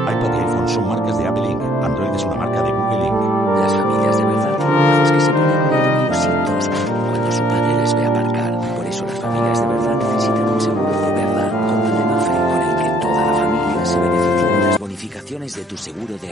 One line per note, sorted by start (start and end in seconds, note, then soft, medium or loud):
0.07 0.44 A#2 medium
0.07 0.81 D3 medium
0.07 0.86 F4 medium
0.07 0.80 A#4 medium
0.46 0.84 A#2 medium
0.84 1.24 A2 medium
0.84 1.23 F3 medium
0.84 1.62 D4 medium
0.84 1.58 D5 medium
1.22 1.60 A#2 medium
1.22 1.62 G3 medium
1.60 1.97 C3 medium
1.60 1.97 A3 medium
1.60 2.34 E4 medium
1.60 2.33 C5 medium
1.98 2.34 G2 medium
1.98 2.34 E3 medium
2.35 2.71 A#2 medium
2.35 4.54 G3 medium
2.35 3.08 G4 medium
2.35 3.08 D5 medium
2.72 3.09 A#2 medium
3.09 3.48 A2 medium
3.09 3.46 A4 medium
3.09 4.56 D5 medium
3.47 3.83 G2 medium
3.47 3.83 A#4 medium
3.84 4.41 A2 medium
3.84 4.20 C5 medium
4.21 4.58 G4 medium
4.58 5.32 D3 medium
4.58 5.32 F3 loud
4.58 5.17 F4 medium
4.58 5.32 A#4 loud
5.33 5.70 D#3 medium
5.33 6.08 G3 medium
5.33 6.08 D#4 medium
5.33 5.70 C5 medium
5.71 6.08 C3 medium
5.71 6.09 D#5 loud
6.09 6.47 F2 medium
6.09 6.58 A3 medium
6.09 6.59 D4 medium
6.09 6.47 F5 medium
6.47 6.88 G2 medium
6.47 6.86 C5 medium
6.87 8.84 A#2 medium
6.87 7.28 G3 medium
6.87 8.81 D4 medium
6.87 8.80 A#4 medium
7.26 7.65 F3 medium
7.65 8.03 D3 medium
8.04 8.45 G3 medium
8.43 8.84 F3 medium
8.83 9.21 G3 medium
9.22 10.00 A#2 loud
9.22 9.63 A#2 medium
9.22 9.96 F4 medium
9.22 9.59 D5 medium
9.62 9.99 D2 medium
9.62 10.73 D5 medium
9.98 10.77 A2 medium
9.98 10.36 C3 medium
9.98 10.74 F4 medium
10.37 10.74 D3 medium
10.75 11.51 G2 medium
10.75 11.12 D#3 medium
10.75 11.50 G4 medium
10.75 11.52 D#5 medium
11.13 11.50 A#2 medium
11.50 11.88 A2 medium
11.50 12.25 A2 medium
11.50 12.99 F4 medium
11.50 12.26 F5 medium
11.89 12.26 D3 medium
12.26 12.63 F2 medium
12.26 12.63 C3 medium
12.26 13.00 A5 medium
12.64 13.01 D#2 medium
12.64 13.00 C3 medium
13.01 13.74 D2 medium
13.01 13.77 D3 loud
13.01 13.74 F4 medium
13.01 13.41 A#5 medium
13.40 13.75 F5 medium
13.75 14.49 F2 medium
13.75 14.12 A2 medium
13.75 14.49 F4 medium
13.75 14.77 C5 loud
14.12 14.77 A2 medium
14.50 14.77 G2 medium
14.50 14.77 E4 medium